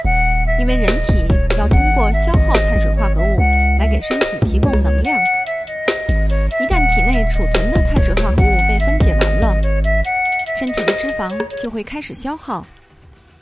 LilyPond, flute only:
\new Staff \with { instrumentName = "Flute" } { \time 4/4 \key dis \phrygian \tempo 4 = 144 fis''4 e''8 dis''4. cis''8 cis''8 | fis''4 e''8 dis''4. cis''8 e''8 | fis''4 e''8 dis''4. cis''8 cis''8 | fis''4 e''8 dis''4. cis''8 e''8 |
fis''4 e''8 dis''4. cis''8 cis''8 | fis''4 e''8 dis''4. cis''8 e''8 | fis''4 e''8 dis''4. cis''8 cis''8 | }